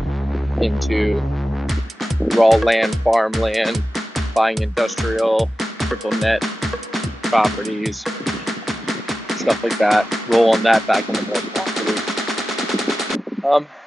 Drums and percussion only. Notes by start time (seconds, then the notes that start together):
1.69 kick, snare, closed hi-hat
1.90 closed hi-hat
2.01 snare
2.10 kick, closed hi-hat
2.31 snare, closed hi-hat
2.51 kick, snare, closed hi-hat
2.62 cross-stick
2.72 closed hi-hat
2.83 cross-stick, snare
2.93 kick, closed hi-hat
3.13 closed hi-hat
3.34 kick, snare, closed hi-hat
3.54 closed hi-hat
3.65 snare
3.75 kick, closed hi-hat
3.95 snare, closed hi-hat
4.16 kick, snare, closed hi-hat
4.36 closed hi-hat
4.57 kick, closed hi-hat
4.78 cross-stick, snare, closed hi-hat
4.98 kick, snare, closed hi-hat
5.19 closed hi-hat
5.39 kick, closed hi-hat
5.60 snare, closed hi-hat
5.80 kick, snare, closed hi-hat
5.91 cross-stick
6.01 closed hi-hat
6.12 cross-stick, snare
6.21 kick, closed hi-hat
6.42 snare, closed hi-hat
6.62 kick, snare, closed hi-hat
6.73 cross-stick
6.83 closed hi-hat
6.94 snare
7.03 kick, closed hi-hat
7.24 snare, closed hi-hat
7.45 kick, snare, closed hi-hat
7.65 closed hi-hat
7.86 kick, closed hi-hat
8.06 cross-stick, snare, closed hi-hat
8.27 kick, snare, closed hi-hat
8.47 snare, closed hi-hat
8.68 kick, snare, closed hi-hat
8.88 snare, closed hi-hat
9.09 kick, snare, closed hi-hat
9.30 snare, closed hi-hat
9.50 kick, snare, closed hi-hat
9.71 snare, open hi-hat
9.91 kick, snare, closed hi-hat
10.12 snare, closed hi-hat
10.32 kick, snare, closed hi-hat
10.53 snare, closed hi-hat
10.73 kick, snare, closed hi-hat
10.94 snare, closed hi-hat
11.15 kick, snare, closed hi-hat
11.35 snare, open hi-hat
11.56 kick, snare, closed hi-hat
11.66 snare
11.76 snare, closed hi-hat
11.87 snare
11.97 kick, snare, closed hi-hat
12.08 snare
12.17 snare, closed hi-hat
12.28 snare
12.38 kick, snare, closed hi-hat
12.49 snare
12.58 snare, closed hi-hat
12.69 snare
12.79 kick, snare, closed hi-hat
12.90 snare
12.99 snare, open hi-hat
13.10 snare